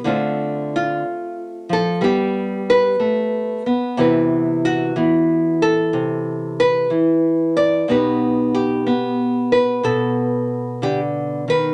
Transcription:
0, 0, Header, 1, 2, 480
1, 0, Start_track
1, 0, Tempo, 978793
1, 25, Time_signature, 4, 2, 24, 8
1, 5754, End_track
2, 0, Start_track
2, 0, Title_t, "Nylon-string guitar"
2, 0, Program_c, 0, 24
2, 21, Note_on_c, 0, 50, 71
2, 26, Note_on_c, 0, 57, 51
2, 30, Note_on_c, 0, 60, 50
2, 33, Note_on_c, 0, 65, 48
2, 38, Note_on_c, 0, 72, 48
2, 352, Note_off_c, 0, 65, 0
2, 372, Note_on_c, 0, 65, 81
2, 503, Note_off_c, 0, 50, 0
2, 831, Note_on_c, 0, 53, 62
2, 835, Note_off_c, 0, 72, 0
2, 848, Note_on_c, 0, 69, 84
2, 967, Note_off_c, 0, 57, 0
2, 969, Note_off_c, 0, 60, 0
2, 986, Note_off_c, 0, 53, 0
2, 986, Note_on_c, 0, 55, 73
2, 989, Note_on_c, 0, 59, 49
2, 995, Note_off_c, 0, 69, 0
2, 997, Note_off_c, 0, 65, 0
2, 1000, Note_on_c, 0, 67, 85
2, 1323, Note_on_c, 0, 71, 98
2, 1467, Note_off_c, 0, 55, 0
2, 1469, Note_on_c, 0, 57, 58
2, 1790, Note_off_c, 0, 57, 0
2, 1796, Note_off_c, 0, 59, 0
2, 1796, Note_off_c, 0, 67, 0
2, 1796, Note_on_c, 0, 59, 57
2, 1948, Note_on_c, 0, 48, 72
2, 1949, Note_off_c, 0, 59, 0
2, 1951, Note_on_c, 0, 52, 51
2, 1953, Note_off_c, 0, 71, 0
2, 1956, Note_on_c, 0, 59, 49
2, 1958, Note_on_c, 0, 66, 47
2, 1963, Note_on_c, 0, 71, 49
2, 2275, Note_off_c, 0, 66, 0
2, 2280, Note_on_c, 0, 66, 89
2, 2426, Note_off_c, 0, 52, 0
2, 2427, Note_off_c, 0, 48, 0
2, 2432, Note_on_c, 0, 52, 62
2, 2433, Note_off_c, 0, 59, 0
2, 2435, Note_on_c, 0, 59, 46
2, 2755, Note_off_c, 0, 66, 0
2, 2757, Note_on_c, 0, 69, 97
2, 2908, Note_on_c, 0, 48, 63
2, 3234, Note_off_c, 0, 71, 0
2, 3236, Note_on_c, 0, 71, 84
2, 3378, Note_off_c, 0, 52, 0
2, 3384, Note_on_c, 0, 52, 58
2, 3387, Note_off_c, 0, 48, 0
2, 3390, Note_off_c, 0, 69, 0
2, 3709, Note_off_c, 0, 71, 0
2, 3711, Note_on_c, 0, 74, 99
2, 3846, Note_off_c, 0, 52, 0
2, 3864, Note_on_c, 0, 47, 70
2, 3867, Note_off_c, 0, 74, 0
2, 3871, Note_off_c, 0, 59, 0
2, 3871, Note_on_c, 0, 59, 49
2, 3873, Note_on_c, 0, 63, 49
2, 3876, Note_on_c, 0, 67, 50
2, 3880, Note_on_c, 0, 71, 50
2, 4189, Note_off_c, 0, 67, 0
2, 4191, Note_on_c, 0, 67, 89
2, 4346, Note_off_c, 0, 59, 0
2, 4348, Note_on_c, 0, 59, 60
2, 4350, Note_off_c, 0, 63, 0
2, 4667, Note_off_c, 0, 71, 0
2, 4669, Note_on_c, 0, 71, 85
2, 4817, Note_off_c, 0, 47, 0
2, 4823, Note_on_c, 0, 47, 67
2, 4826, Note_off_c, 0, 67, 0
2, 4828, Note_on_c, 0, 69, 88
2, 5306, Note_off_c, 0, 71, 0
2, 5306, Note_on_c, 0, 50, 54
2, 5307, Note_off_c, 0, 69, 0
2, 5311, Note_on_c, 0, 67, 87
2, 5390, Note_off_c, 0, 67, 0
2, 5626, Note_off_c, 0, 50, 0
2, 5628, Note_on_c, 0, 51, 57
2, 5639, Note_on_c, 0, 71, 94
2, 5754, Note_off_c, 0, 47, 0
2, 5754, Note_off_c, 0, 51, 0
2, 5754, Note_off_c, 0, 59, 0
2, 5754, Note_off_c, 0, 71, 0
2, 5754, End_track
0, 0, End_of_file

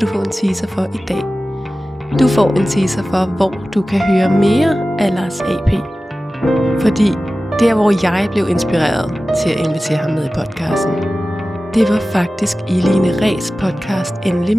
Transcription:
0, 0, Header, 1, 2, 480
1, 0, Start_track
1, 0, Key_signature, -2, "minor"
1, 0, Tempo, 1071429
1, 961, Time_signature, 4, 2, 24, 8
1, 6500, End_track
2, 0, Start_track
2, 0, Title_t, "Upright piano"
2, 0, Program_c, 0, 0
2, 0, Control_c, 0, 64, 127
2, 0, Note_on_c, 0, 43, 49
2, 0, Note_on_c, 0, 50, 51
2, 0, Note_on_c, 0, 58, 46
2, 0, Note_on_c, 0, 65, 43
2, 0, Note_on_c, 0, 67, 57
2, 0, Note_on_c, 0, 70, 73
2, 21, Note_on_c, 0, 69, 54
2, 473, Note_off_c, 0, 69, 0
2, 498, Note_off_c, 0, 67, 0
2, 504, Note_on_c, 0, 67, 58
2, 945, Note_off_c, 0, 50, 0
2, 947, Note_on_c, 0, 38, 47
2, 948, Note_off_c, 0, 43, 0
2, 951, Note_on_c, 0, 50, 44
2, 956, Note_off_c, 0, 67, 0
2, 959, Note_on_c, 0, 60, 45
2, 960, Note_off_c, 0, 58, 0
2, 960, Note_off_c, 0, 65, 0
2, 966, Note_on_c, 0, 65, 50
2, 967, Control_c, 0, 64, 0
2, 968, Note_off_c, 0, 70, 0
2, 969, Note_on_c, 0, 68, 55
2, 982, Note_off_c, 0, 68, 0
2, 989, Note_on_c, 0, 68, 68
2, 1038, Control_c, 0, 64, 127
2, 1762, Note_off_c, 0, 68, 0
2, 1792, Note_on_c, 0, 77, 89
2, 1905, Note_on_c, 0, 43, 47
2, 1911, Note_off_c, 0, 50, 0
2, 1918, Note_off_c, 0, 38, 0
2, 1918, Note_on_c, 0, 50, 44
2, 1924, Note_off_c, 0, 60, 0
2, 1928, Note_off_c, 0, 65, 0
2, 1929, Note_on_c, 0, 59, 43
2, 1930, Control_c, 0, 64, 0
2, 1940, Note_on_c, 0, 65, 47
2, 1955, Note_on_c, 0, 68, 57
2, 2001, Control_c, 0, 64, 127
2, 2397, Note_off_c, 0, 77, 0
2, 2418, Note_on_c, 0, 74, 64
2, 2869, Note_off_c, 0, 43, 0
2, 2869, Note_off_c, 0, 74, 0
2, 2876, Note_off_c, 0, 50, 0
2, 2877, Note_on_c, 0, 36, 52
2, 2878, Note_on_c, 0, 48, 51
2, 2880, Note_on_c, 0, 51, 48
2, 2880, Note_on_c, 0, 60, 55
2, 2882, Note_off_c, 0, 59, 0
2, 2882, Note_on_c, 0, 70, 61
2, 2886, Control_c, 0, 64, 0
2, 2887, Note_off_c, 0, 65, 0
2, 2895, Note_off_c, 0, 68, 0
2, 2899, Note_on_c, 0, 72, 69
2, 2962, Control_c, 0, 64, 127
2, 3349, Note_off_c, 0, 72, 0
2, 3369, Note_on_c, 0, 74, 74
2, 3827, Note_on_c, 0, 46, 42
2, 3831, Note_on_c, 0, 63, 36
2, 3834, Note_on_c, 0, 65, 36
2, 3841, Note_on_c, 0, 72, 47
2, 4141, Note_off_c, 0, 74, 0
2, 4159, Note_on_c, 0, 75, 80
2, 4775, Note_off_c, 0, 75, 0
2, 4786, Note_off_c, 0, 46, 0
2, 4788, Note_off_c, 0, 63, 0
2, 4789, Note_off_c, 0, 36, 0
2, 4789, Note_off_c, 0, 48, 0
2, 4790, Note_off_c, 0, 51, 0
2, 4790, Note_off_c, 0, 60, 0
2, 4790, Note_off_c, 0, 65, 0
2, 4791, Note_off_c, 0, 70, 0
2, 4791, Note_on_c, 0, 41, 51
2, 4792, Note_on_c, 0, 53, 43
2, 4793, Note_off_c, 0, 72, 0
2, 4796, Control_c, 0, 64, 0
2, 4796, Note_on_c, 0, 56, 44
2, 4796, Note_on_c, 0, 63, 44
2, 4798, Note_on_c, 0, 67, 63
2, 4806, Note_on_c, 0, 74, 70
2, 4876, Control_c, 0, 64, 127
2, 5258, Note_off_c, 0, 74, 0
2, 5288, Note_on_c, 0, 72, 70
2, 5739, Note_off_c, 0, 53, 0
2, 5741, Note_off_c, 0, 72, 0
2, 5745, Note_on_c, 0, 46, 47
2, 5746, Note_on_c, 0, 53, 43
2, 5749, Note_off_c, 0, 41, 0
2, 5751, Note_on_c, 0, 60, 40
2, 5751, Note_on_c, 0, 62, 44
2, 5752, Note_off_c, 0, 56, 0
2, 5752, Note_off_c, 0, 63, 0
2, 5753, Note_off_c, 0, 67, 0
2, 5754, Control_c, 0, 64, 0
2, 5756, Note_on_c, 0, 68, 49
2, 5760, Note_on_c, 0, 72, 68
2, 5827, Control_c, 0, 64, 127
2, 6241, Note_on_c, 0, 74, 47
2, 6399, Note_off_c, 0, 72, 0
2, 6406, Note_on_c, 0, 72, 45
2, 6500, Note_off_c, 0, 46, 0
2, 6500, Note_off_c, 0, 53, 0
2, 6500, Note_off_c, 0, 60, 0
2, 6500, Note_off_c, 0, 62, 0
2, 6500, Note_off_c, 0, 68, 0
2, 6500, Note_off_c, 0, 72, 0
2, 6500, Note_off_c, 0, 74, 0
2, 6500, End_track
0, 0, End_of_file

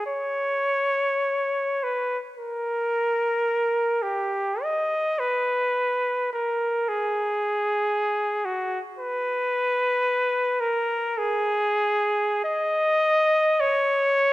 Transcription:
0, 0, Header, 1, 2, 480
1, 0, Start_track
1, 0, Key_signature, 5, "minor"
1, 0, Tempo, 1207243
1, 30, Time_signature, 4, 2, 24, 8
1, 507, Tempo, 1098901
1, 1467, Tempo, 1145038
1, 2427, Tempo, 1102941
1, 2907, Tempo, 1058201
1, 4347, Tempo, 1125704
1, 4827, Tempo, 1279318
1, 5307, Tempo, 1136364
1, 6100, End_track
2, 0, Start_track
2, 0, Title_t, "Trumpet"
2, 0, Program_c, 0, 56
2, 27, Note_on_c, 0, 73, 61
2, 752, Note_on_c, 0, 71, 51
2, 759, Note_off_c, 0, 73, 0
2, 903, Note_off_c, 0, 71, 0
2, 987, Note_on_c, 0, 70, 59
2, 1699, Note_on_c, 0, 67, 53
2, 1705, Note_off_c, 0, 70, 0
2, 1951, Note_on_c, 0, 75, 63
2, 1958, Note_off_c, 0, 67, 0
2, 2188, Note_on_c, 0, 71, 60
2, 2195, Note_off_c, 0, 75, 0
2, 2672, Note_off_c, 0, 71, 0
2, 2674, Note_on_c, 0, 70, 56
2, 2914, Note_on_c, 0, 68, 65
2, 2921, Note_off_c, 0, 70, 0
2, 3626, Note_on_c, 0, 66, 53
2, 3633, Note_off_c, 0, 68, 0
2, 3782, Note_off_c, 0, 66, 0
2, 3869, Note_on_c, 0, 71, 71
2, 4589, Note_on_c, 0, 70, 61
2, 4595, Note_off_c, 0, 71, 0
2, 4833, Note_on_c, 0, 68, 65
2, 4838, Note_off_c, 0, 70, 0
2, 5305, Note_off_c, 0, 68, 0
2, 5307, Note_on_c, 0, 75, 75
2, 5797, Note_on_c, 0, 73, 76
2, 5803, Note_off_c, 0, 75, 0
2, 6100, Note_off_c, 0, 73, 0
2, 6100, End_track
0, 0, End_of_file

